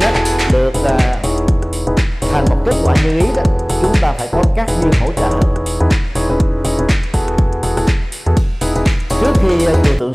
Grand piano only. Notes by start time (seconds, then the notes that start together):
Already playing: E3 B3 E4 F#4 G#4 A4
0.15 E3 B3 E4 F#4 G#4 A4
0.74 E3 B3 D#4 E4 G#4 B4
0.89 E3 B3 D#4 E4 G#4 B4
1.24 E3 B3 D#4 E4 G#4 C#5
1.87 E3 B3 D#4 E4 G#4 B4
2.22 E3 B3 D#4 E4 G#4 C#5
2.36 E3 C#4 D#4 E4 G#4 B4
2.71 E3 C#4 D#4 E4 G#4 D#5
2.85 E3 C#4 D#4 E4 G#4 B4
3.20 E3 B3 E4 F#4 G#4 A4
3.70 E3 B3 E4 F#4 G#4 A4
3.84 E3 B3 E4 F#4 G#4 A4
4.33 E3 B3 E4 F#4 G#4 A4
4.68 E3 B3 D#4 E4 G#4 B4
4.82 E3 B3 D#4 E4 G#4 B4
5.17 E3 B3 D#4 E4 G#4 C#5
5.80 E3 B3 D#4 E4 G#4 B4
6.15 E3 B3 D#4 E4 G#4 C#5
6.30 E3 C#4 D#4 E4 G#4 B4
6.65 E3 C#4 D#4 E4 G#4 D#5
6.79 E3 C#4 D#4 E4 G#4 B4
7.14 E3 B3 E4 F#4 G#4 A4
7.63 E3 B3 E4 F#4 G#4 A4
7.77 E3 B3 E4 F#4 G#4 A4
8.26 E3 B3 E4 F#4 G#4 A4
8.61 E3 B3 D#4 E4 G#4 B4
8.76 E3 B3 D#4 E4 G#4 B4
9.10 E3 B3 D#4 E4 G#4 C#5
9.74 E3 B3 D#4 E4 G#4 B4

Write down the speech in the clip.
đó được à, thành một kết quả như ý đó, chúng ta phải có các duyên hỗ trợ. Trước khi à, chùa Tượng